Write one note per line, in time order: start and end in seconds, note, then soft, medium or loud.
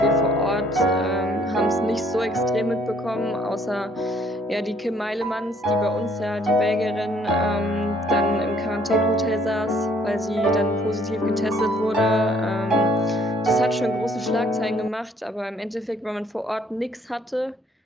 0.00 0.75 C#2 medium
0.00 0.77 D#3 medium
0.00 0.76 E3 soft
0.00 0.77 C#4 soft
0.00 0.05 G#4 medium
0.00 0.81 D#5 medium
0.00 0.74 E5 medium
0.05 0.76 G#4 medium
0.76 2.31 F#2 medium
0.76 1.57 F#5 medium
0.80 2.32 A#4 medium
0.80 1.57 C#5 medium
1.55 2.33 F#3 soft
1.55 2.33 A#3 soft
1.55 2.33 E4 soft
1.55 2.32 C#5 medium
1.55 2.32 E5 medium
1.55 2.37 G#5 medium
2.34 5.61 B2 medium
2.34 3.93 B4 soft
2.34 3.93 D#5 soft
2.34 3.91 F#5 medium
3.14 3.93 F#3 soft
3.14 3.93 B3 soft
3.14 3.93 D#4 soft
3.96 4.78 F#3 soft
3.96 4.78 B3 soft
3.96 4.78 D#4 soft
5.21 5.65 B5 medium
5.64 7.25 G#2 medium
5.64 6.47 B4 medium
5.64 6.47 D#5 medium
5.64 6.49 G#5 medium
6.46 7.26 G#3 soft
6.46 7.26 B3 soft
6.46 7.26 D#4 soft
6.46 7.25 B4 medium
6.46 7.25 D#5 medium
6.46 7.30 F#5 medium
7.28 8.86 F2 medium
7.28 8.10 C#5 medium
7.28 8.09 F5 medium
7.28 8.06 G#5 medium
8.09 8.88 G#3 soft
8.09 8.88 C#4 soft
8.09 8.88 F4 soft
8.09 8.87 C#5 medium
8.09 8.87 F5 medium
8.09 8.92 G#5 medium
8.90 10.41 F#2 medium
8.90 10.42 A4 medium
8.90 10.42 C#5 medium
8.90 10.35 E5 medium
9.67 10.42 A3 soft
9.67 10.42 C#4 soft
9.67 10.43 F#4 soft
10.37 10.44 E5 medium
10.44 11.93 G2 medium
10.44 11.94 G4 medium
10.44 11.94 A4 medium
10.44 11.48 D5 medium
11.21 11.95 G3 soft
11.21 11.95 A3 soft
11.21 11.96 D4 soft
11.52 11.59 C#6 medium
11.59 11.98 B5 medium
11.95 13.44 A2 medium
11.95 12.70 C#5 medium
11.95 12.69 E5 medium
11.95 12.74 A5 medium
12.70 13.46 E3 soft
12.70 13.47 A3 soft
12.70 13.47 C#4 medium
12.70 13.44 C#5 medium
12.70 13.44 E5 medium
12.70 13.50 G#5 medium
13.46 14.88 B2 medium
13.46 14.88 A4 medium
13.46 14.88 D#5 medium
13.46 14.88 F#5 medium
14.26 14.88 A3 soft
14.26 14.88 B3 soft
14.26 14.88 D#4 medium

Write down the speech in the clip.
Wir vor Ort ähm, haben es nicht so extrem mitbekommen, außer ja, die Kim Meilemanns, die bei uns ja, die Belgierin, ähm, dann im Quarantänehotel saß, weil sie dann positiv getestet wurde. Ähm, das hat schon große Schlagzeilen gemacht, aber im Endeffekt, wenn man vor Ort nichts hatte,